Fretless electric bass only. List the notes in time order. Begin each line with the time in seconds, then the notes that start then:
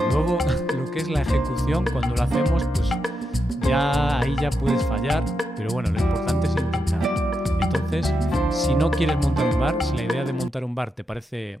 0.40 D2
1.15 C2
1.28 C2
1.58 C2
2.17 C2
2.46 C2
2.75 G1
3.34 A#1
3.63 A#1
3.93 A#1
4.52 A#1
5.10 A#1
5.86 E2
5.98 E2
6.28 E2
6.87 E2
7.46 E2
8.04 D2
8.34 D2
8.63 D2
9.22 D2
9.81 D2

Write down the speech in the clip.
Luego, lo que es la ejecución, cuando lo hacemos, pues ya ahí ya puedes fallar, pero bueno, lo importante es intentarlo. Entonces, si no quieres montar un bar, si la idea de montar un bar te parece